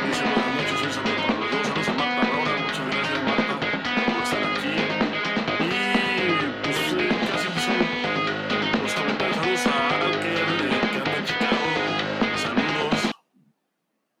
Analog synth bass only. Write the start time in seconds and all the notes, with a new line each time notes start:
0.59 G#1
1.76 G#1
2.46 G#1
3.62 G#1
4.32 G#1
5.48 G#1
6.18 G#1
6.65 D#2
7.11 B1
7.34 G#1
8.04 G#1
9.20 G#1
9.90 G#1
11.06 G#1
11.76 G#1
12.92 G#1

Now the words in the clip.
dice buenas noches, un saludo para los dos. Saludos a Marta Raura, muchas gracias Marta por estar aquí. Y pues eh, casi son los comentarios. Saludos a Alker, eh, que anda en Chicago. Saludos.